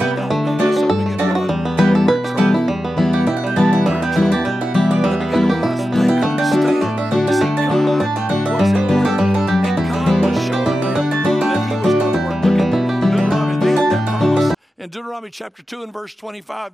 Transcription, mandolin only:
0.00 0.10 B3 medium
0.00 0.10 E4 loud
0.00 0.11 B4 loud
0.00 0.11 G5 loud
0.59 0.69 A3 loud
0.59 0.70 F#4 medium
0.59 0.70 D5 loud
0.59 0.70 A5 loud
1.18 1.29 A3 loud
1.18 1.29 F#4 loud
1.18 1.29 D5 loud
1.18 1.29 A5 loud
1.77 1.88 B3 loud
1.77 1.88 E4 medium
1.77 1.88 B4 loud
1.77 1.89 G5 loud
2.37 2.47 B3 loud
2.37 2.48 E4 loud
2.37 2.48 B4 loud
2.37 2.48 G5 loud
3.13 3.26 F#5 loud
3.27 3.36 G5 loud
3.37 3.46 F#5 medium
3.46 3.56 G5 medium
3.56 3.72 A5 medium
3.73 3.86 F#5 loud
3.86 4.02 E5 medium
4.02 4.15 G5 loud
4.16 4.31 F#5 medium
4.32 4.44 A5 loud
4.45 4.61 G5 medium
4.61 4.74 F#5 medium
4.74 4.90 E5 medium
4.91 5.04 D5 loud
5.04 5.59 E5 medium
6.08 6.21 G5 loud
6.22 6.38 F#5 medium
6.38 6.51 G5 loud
6.52 6.68 E5 medium
6.68 6.81 D#5 loud
6.81 6.97 D5 medium
6.97 7.11 E5 medium
7.11 7.27 F#5 medium
7.27 7.40 G5 loud
7.41 7.56 F#5 medium
7.57 7.65 A5 loud
8.00 8.16 A5 medium
8.16 8.29 G5 loud
8.29 8.45 F#5 loud
8.46 8.59 E5 loud
8.59 8.75 D5 medium
8.75 8.88 C5 medium
8.88 9.04 B4 medium
9.05 9.18 A4 loud
9.18 9.34 B4 medium
9.34 9.47 A4 medium
9.47 9.63 G4 medium
9.64 9.77 F#4 medium
9.77 9.93 G4 medium
9.93 10.06 A4 medium
10.06 10.22 C5 loud
10.23 10.36 A#4 loud
10.36 10.52 B4 medium
10.52 10.65 C5 loud
10.66 10.82 D5 medium
10.82 10.95 E5 loud
10.95 11.11 F#5 medium
11.11 11.24 A5 loud
11.25 11.41 B5 loud
11.41 11.54 G5 loud
11.54 11.70 F#5 medium
11.70 11.83 A4 medium
11.84 12.00 D5 loud
12.00 12.13 F#5 loud
12.13 12.98 G5 medium
13.18 13.30 E5 loud
13.31 13.74 F#5 medium
13.76 13.90 A5 loud
13.90 14.06 G5 medium
14.07 14.20 F#5 loud
14.37 14.50 E5 loud
14.50 14.55 G5 medium

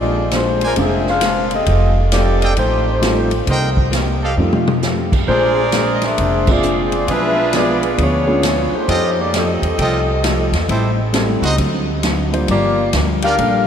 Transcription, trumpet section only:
0.62 0.72 A#4 medium
0.62 0.72 C5 medium
0.62 0.72 D5 medium
0.62 0.72 G#5 medium
2.41 2.52 A4 medium
2.41 2.52 D#5 medium
2.41 2.52 F5 medium
2.41 2.52 G5 loud
3.47 3.68 A#4 medium
3.47 3.68 C5 medium
3.47 3.67 D#5 medium
3.47 3.67 G5 medium
4.22 4.32 G4 medium
4.22 4.32 A4 medium
4.22 4.32 D#5 medium
4.22 4.32 F5 medium
5.27 6.53 G#4 medium
5.27 6.53 A#4 medium
5.27 6.53 C5 medium
5.27 6.53 D5 medium
7.07 8.33 D4 medium
7.07 8.34 F4 medium
7.07 8.34 G#4 medium
7.07 8.33 B4 medium
8.88 9.08 F4 medium
8.88 9.08 G4 medium
8.88 9.08 A4 medium
8.88 9.08 D#5 medium
9.78 9.98 F4 medium
9.78 9.98 G4 medium
9.78 9.98 A4 medium
9.78 9.98 D#5 medium
10.68 10.88 E4 medium
10.68 10.88 G4 medium
10.68 10.88 A4 medium
10.68 10.88 C5 medium
11.42 11.53 D#4 medium
11.42 11.53 F#4 medium
11.42 11.53 C5 medium
11.42 11.53 D#5 medium
13.23 13.33 F4 medium
13.23 13.33 G4 medium
13.23 13.34 A#4 medium
13.23 13.34 D5 medium

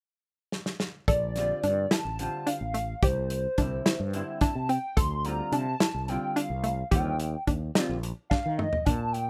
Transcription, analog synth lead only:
1.08 1.94 D5 medium
1.92 2.49 A5 loud
2.47 3.05 F5 loud
3.04 4.14 C5 medium
4.42 4.71 A5 medium
4.69 4.99 G5 loud
4.97 5.27 C6 loud
5.26 5.52 A#5 loud
5.53 6.11 A5 loud
6.09 6.36 G5 medium
6.36 6.88 F5 medium
6.92 7.44 G5 medium
8.30 8.56 F5 medium
8.58 8.87 D#5 medium
8.85 9.14 A5 medium
9.13 9.30 G5 medium

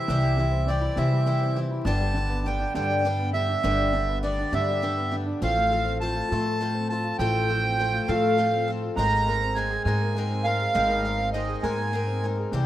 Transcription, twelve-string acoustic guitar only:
0.09 0.38 C3 medium
0.09 0.39 G3 medium
0.09 0.39 C4 medium
0.09 0.38 E4 medium
0.09 0.37 G4 medium
0.38 0.67 C4 soft
0.38 0.68 E4 soft
0.38 0.68 G4 medium
0.68 0.97 G3 medium
0.68 0.97 C4 medium
0.68 0.97 E4 medium
0.68 0.96 G4 medium
0.97 1.27 C3 medium
0.97 1.25 G3 medium
0.97 1.26 C4 medium
0.97 1.26 E4 medium
0.97 1.27 G4 medium
1.26 1.56 G3 medium
1.26 1.56 C4 medium
1.26 1.57 E4 medium
1.26 1.55 G4 medium
1.56 1.87 C4 soft
1.56 1.87 E4 soft
1.56 1.86 G4 medium
1.86 2.16 G2 medium
1.86 2.16 D3 medium
1.86 2.16 G3 medium
1.86 2.16 B3 medium
1.86 2.16 D4 medium
1.86 2.15 G4 medium
2.16 2.45 G3 soft
2.16 2.46 B3 soft
2.16 2.46 D4 soft
2.16 2.45 G4 medium
2.46 2.75 G3 medium
2.46 2.74 B3 medium
2.46 2.74 D4 medium
2.46 2.74 G4 medium
2.75 3.05 G2 medium
2.75 3.05 D3 medium
2.75 3.04 G3 medium
2.75 3.04 B3 medium
2.75 3.05 D4 medium
2.75 3.05 G4 medium
3.05 3.34 G3 medium
3.05 3.34 B3 medium
3.05 3.34 D4 medium
3.05 3.33 G4 medium
3.34 3.63 G3 soft
3.34 3.63 B3 soft
3.34 3.63 D4 soft
3.34 3.64 G4 medium
3.63 3.93 G2 medium
3.63 3.93 D3 medium
3.63 3.93 G3 medium
3.63 3.93 B3 medium
3.63 3.92 D4 medium
3.63 3.92 G4 medium
3.93 4.22 G3 soft
3.93 4.22 B3 soft
3.93 4.23 D4 medium
3.93 4.23 G4 medium
4.23 4.52 G3 medium
4.23 4.52 B3 medium
4.23 4.52 D4 medium
4.23 4.51 G4 medium
4.53 4.83 G2 medium
4.53 4.83 D3 medium
4.53 4.81 G3 medium
4.53 4.81 B3 medium
4.53 4.82 D4 medium
4.53 4.82 G4 medium
4.82 5.12 G3 medium
4.82 5.12 B3 medium
4.82 5.11 D4 medium
4.82 5.10 G4 medium
5.11 5.41 G3 soft
5.11 5.42 B3 soft
5.11 5.42 D4 soft
5.11 5.41 G4 soft
5.42 5.71 A3 medium
5.42 5.71 C4 medium
5.42 5.72 F4 medium
5.42 5.71 A4 medium
5.72 6.02 C4 soft
5.72 6.01 F4 soft
5.72 6.01 A4 medium
6.02 6.31 A3 medium
6.02 6.31 C4 medium
6.02 6.31 F4 medium
6.02 6.31 A4 medium
6.32 6.59 A3 medium
6.32 6.60 C4 medium
6.32 6.61 F4 medium
6.32 6.61 A4 medium
6.61 6.90 A3 medium
6.61 6.90 C4 medium
6.61 6.91 F4 medium
6.61 6.89 A4 medium
6.90 7.19 C4 soft
6.90 7.20 F4 medium
6.90 7.20 A4 soft
7.20 7.49 A3 medium
7.20 7.49 C4 medium
7.20 7.49 F4 medium
7.20 7.48 A4 medium
7.49 7.79 C4 soft
7.49 7.79 F4 soft
7.49 7.79 A4 medium
7.79 8.08 A3 medium
7.79 8.08 C4 medium
7.79 8.08 F4 medium
7.79 8.07 A4 medium
8.08 8.36 A3 medium
8.08 8.37 C4 medium
8.08 8.38 F4 medium
8.08 8.38 A4 medium
8.38 8.67 A3 medium
8.38 8.68 C4 medium
8.38 8.68 F4 medium
8.38 8.67 A4 medium
8.68 8.98 C4 soft
8.68 8.98 F4 soft
8.68 8.97 A4 medium
8.98 9.27 G#3 medium
8.98 9.28 C4 medium
8.98 9.27 D#4 medium
8.98 9.27 A#4 medium
9.29 9.56 C4 soft
9.29 9.57 D#4 soft
9.29 9.57 A#4 soft
9.56 9.86 G#3 medium
9.56 9.86 C4 medium
9.56 9.87 D#4 medium
9.56 9.86 A#4 medium
9.87 10.15 G#3 medium
9.87 10.16 C4 medium
9.87 10.16 D#4 medium
9.87 10.16 A#4 medium
10.17 10.46 G#3 medium
10.17 10.46 C4 medium
10.17 10.46 D#4 medium
10.17 10.44 A#4 medium
10.46 10.74 C4 soft
10.46 10.74 D#4 soft
10.46 10.75 A#4 medium
10.74 11.04 G#3 medium
10.74 11.05 C4 medium
10.74 11.04 D#4 medium
10.74 11.04 A#4 medium
11.05 11.33 C4 soft
11.05 11.34 D#4 medium
11.05 11.34 A#4 medium
11.34 11.64 G#3 medium
11.34 11.63 C4 medium
11.34 11.63 D#4 medium
11.34 11.62 A#4 medium
11.64 11.92 G#3 medium
11.64 11.92 C4 medium
11.64 11.93 D#4 medium
11.64 11.93 A#4 medium
11.93 12.23 G#3 medium
11.93 12.23 C4 medium
11.93 12.24 D#4 medium
11.93 12.23 A#4 medium
12.24 12.52 C4 soft
12.24 12.54 D#4 soft
12.24 12.53 A#4 soft
12.53 12.65 C3 medium
12.53 12.65 G3 medium
12.53 12.65 C4 medium
12.53 12.65 E4 medium
12.53 12.65 G4 medium

